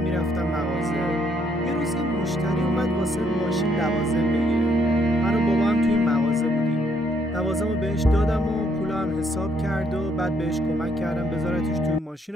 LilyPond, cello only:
\new Staff \with { instrumentName = "Cello" } { \clef bass \time 4/4 \key ees \minor \tempo 4 = 60 f2 ges4 ges8 aes8 | bes2. r4 | ges4. aes8 bes4 aes4 | }